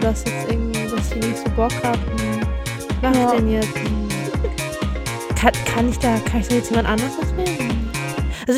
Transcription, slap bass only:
0.02 0.10 C#2 medium
0.26 0.42 C#3 medium
0.50 0.58 C#2 medium
0.74 0.83 C#3 medium
0.88 muted slap bass stroke soft
0.98 1.06 C#2 medium
1.22 1.30 A#2 medium
1.46 1.59 A#1 loud
1.59 muted slap bass stroke soft
1.70 1.78 A#2 medium
1.84 1.90 A#2 medium
1.94 2.02 A#1 medium
2.18 2.34 A#2 medium
2.42 2.50 A#1 loud
2.56 muted slap bass stroke soft
2.66 2.75 A#2 loud
2.80 muted slap bass stroke soft
2.90 2.98 A#1 medium
3.14 3.22 A#2 loud
3.38 3.54 C#2 loud
3.62 3.71 C#3 medium
3.76 3.82 C#3 medium
3.86 3.95 C#2 medium
4.10 4.26 C#3 medium
4.34 4.43 C#2 medium
4.58 4.66 C#3 loud
4.72 muted slap bass stroke soft
4.82 4.91 C#2 medium
5.06 5.15 A#2 medium
5.30 5.43 A#1 loud
5.44 muted slap bass stroke soft
5.54 5.63 A#2 medium
5.68 5.74 A#2 medium
5.78 5.87 A#1 medium
6.02 6.18 A#2 medium
6.26 6.35 A#1 medium
6.40 muted slap bass stroke soft
6.50 6.59 A#2 medium
6.64 muted slap bass stroke soft
6.74 6.83 A#1 loud
6.98 7.07 A#2 loud
7.22 7.38 C#2 loud
7.46 7.55 C#3 medium
7.60 7.66 C#3 medium
7.70 7.79 C#2 medium
7.94 8.10 C#3 medium
8.18 8.27 C#2 loud

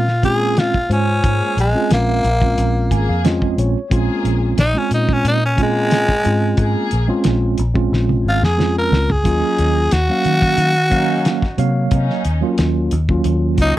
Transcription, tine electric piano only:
0.23 0.75 G#3 medium
0.23 0.75 C4 medium
0.23 0.75 C#4 medium
0.23 0.76 F4 medium
0.89 1.54 G#3 medium
0.89 1.54 C#4 medium
0.89 1.54 F4 medium
0.89 1.54 C5 medium
1.74 2.25 G#3 medium
1.74 2.25 C4 medium
1.74 2.25 C#4 medium
1.74 2.26 F4 medium
2.41 3.05 G#3 medium
2.41 3.06 C4 medium
2.41 3.06 C#4 medium
2.41 3.06 F4 medium
2.91 3.07 G#5 medium
3.09 3.24 F5 medium
3.24 3.76 G#3 medium
3.24 3.76 C4 medium
3.24 3.77 C#4 medium
3.24 3.77 F4 loud
3.24 3.56 D#5 medium
3.59 3.90 C#5 medium
3.90 4.55 G#3 medium
3.90 4.55 C4 medium
3.90 4.55 C#4 medium
3.90 4.56 F4 loud
4.74 5.38 G#3 medium
4.74 5.39 C4 medium
4.74 5.39 C#4 medium
4.74 5.40 F4 medium
5.57 6.09 G#3 medium
5.57 6.09 C4 medium
5.57 6.10 C#4 medium
5.57 6.10 F4 medium
6.24 6.88 G#3 medium
6.24 6.89 C4 medium
6.24 6.89 C#4 medium
6.24 6.89 F4 medium
7.08 7.59 G#3 loud
7.08 7.59 C4 medium
7.08 7.60 C#4 medium
7.08 7.60 F4 loud
7.74 8.39 G#3 medium
7.74 8.39 C4 medium
7.74 8.39 C#4 medium
7.74 8.40 F4 loud
8.57 9.10 G#3 medium
8.57 9.10 C4 medium
8.57 9.10 C#4 medium
8.57 9.10 F4 medium
9.23 9.88 F#3 medium
9.23 9.89 A#3 medium
9.23 9.89 C#4 medium
9.23 9.89 F4 medium
10.09 10.73 F#3 medium
10.09 10.73 A#3 medium
10.09 10.74 C#4 medium
10.09 10.74 F5 medium
10.90 11.42 F#3 medium
10.90 11.43 A#3 medium
10.90 11.43 C#4 medium
10.90 11.43 F5 loud
11.57 12.22 F#3 medium
11.57 12.22 A#3 medium
11.57 12.22 C#5 medium
11.57 12.23 F5 loud
12.41 12.92 F#3 loud
12.41 12.93 A#3 medium
12.41 12.93 C#4 medium
12.41 12.93 F4 loud
13.09 13.73 F#3 medium
13.09 13.73 A#3 medium
13.09 13.73 C#4 medium
13.09 13.73 F4 loud

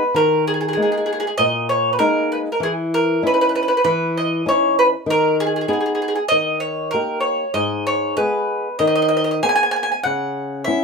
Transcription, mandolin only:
0.00 0.16 B4 medium
0.16 0.44 A#4 medium
0.48 0.53 G#4 medium
0.54 0.59 G#4 soft
0.61 0.67 G#4 medium
0.69 0.72 G#4 medium
0.73 0.81 G#4 medium
0.82 0.89 G#4 soft
0.92 0.96 G#4 medium
0.98 1.04 G#4 soft
1.06 1.12 G#4 medium
1.13 1.18 G#4 soft
1.20 1.26 G#4 medium
1.27 1.33 G#4 soft
1.38 1.66 D#5 medium
1.69 1.91 C#5 medium
1.93 1.98 B4 soft
1.99 2.30 A#4 loud
2.32 2.38 B4 medium
2.52 2.60 A#4 medium
2.63 2.71 G#4 medium
2.94 3.21 A#4 medium
3.27 3.31 B4 medium
3.34 3.39 B4 medium
3.41 3.46 B4 medium
3.49 3.54 B4 medium
3.55 3.60 B4 medium
3.63 3.67 B4 medium
3.68 3.74 B4 medium
3.77 3.82 B4 medium
3.84 4.16 B4 medium
4.17 4.44 D#5 medium
4.48 4.75 C#5 medium
4.79 4.86 B4 medium
5.10 5.36 A#4 loud
5.40 5.45 G#4 medium
5.46 5.51 G#4 soft
5.56 5.60 G#4 medium
5.61 5.66 G#4 soft
5.68 5.72 G#4 medium
5.73 5.79 G#4 soft
5.81 5.85 G#4 soft
5.86 5.93 G#4 soft
5.95 6.01 G#4 medium
6.02 6.07 G#4 soft
6.08 6.14 G#4 medium
6.16 6.22 G#4 medium
6.28 6.60 D#5 medium
6.60 6.90 C#5 medium
6.91 7.20 A#4 medium
7.20 7.51 C#5 medium
7.54 7.84 D#5 medium
7.87 8.15 C#5 medium
8.17 8.76 B4 medium
8.79 8.86 D#5 medium
8.87 8.94 D#5 medium
8.95 9.01 D#5 medium
9.02 9.07 D#5 medium
9.09 9.16 D#5 medium
9.17 9.23 D#5 medium
9.24 9.30 D#5 medium
9.31 9.38 D#5 medium
9.43 9.48 G#5 loud
9.49 9.54 G#5 medium
9.55 9.62 G#5 medium
9.63 9.70 G#5 medium
9.71 9.75 G#5 medium
9.76 9.82 G#5 soft
9.83 9.90 G#5 medium
9.92 9.99 G#5 medium
10.03 10.62 F#5 medium
10.64 10.84 E5 medium

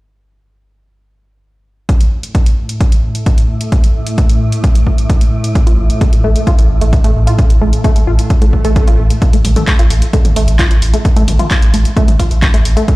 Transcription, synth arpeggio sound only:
5.67 5.71 F4 medium
6.01 6.04 A3 medium
6.24 6.30 A3 loud
6.47 6.51 F4 medium
6.81 6.84 A3 medium
7.04 7.11 A3 medium
7.27 7.31 F4 medium
7.61 7.64 A3 medium
7.84 7.91 A3 loud
8.07 8.12 F4 medium
8.42 8.44 A3 medium
8.65 8.71 A3 loud
8.88 8.92 F4 medium
9.33 9.36 A3 medium
9.56 9.63 A3 loud
9.79 9.83 F4 medium
10.13 10.16 A3 medium
10.36 10.43 A3 loud
10.59 10.63 F4 medium
10.94 10.96 A3 medium
11.16 11.23 A3 loud
11.39 11.44 F4 medium
11.74 11.76 A3 medium
11.97 12.03 A3 loud
12.19 12.24 F4 medium
12.54 12.56 A3 medium
12.77 12.83 A3 loud

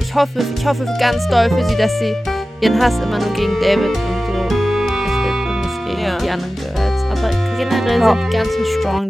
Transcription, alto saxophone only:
0.87 1.05 F5 medium
1.04 1.19 D5 medium
1.18 1.32 D#5 medium
1.30 1.44 G4 medium
1.43 1.62 C5 medium
1.60 1.75 D#5 medium
1.74 2.19 D5 medium
2.27 2.43 G4 medium
2.65 3.17 F4 medium
3.21 3.40 G4 medium
3.39 3.97 A4 loud
3.95 4.33 F4 medium
4.34 4.50 F4 medium
4.51 4.90 G#4 medium
4.88 5.45 G4 medium
5.45 6.53 F4 medium
6.77 7.18 G4 medium
7.17 7.69 F4 medium
7.70 8.29 G4 medium
8.28 8.86 A4 loud
8.85 8.99 G4 medium

